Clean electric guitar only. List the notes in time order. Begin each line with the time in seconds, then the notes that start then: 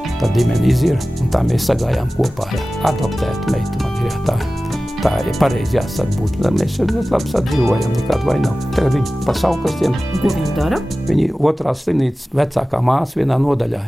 0.05 E3 D4 F#4
0.10 G4 E5
2.52 G3 D4 E4
2.57 A4 B4
4.98 G3 D4 E4
5.04 A4 B4
7.47 C3 C4 E4
7.52 B4 D5
9.94 C3 C4 E4
9.99 B4 D5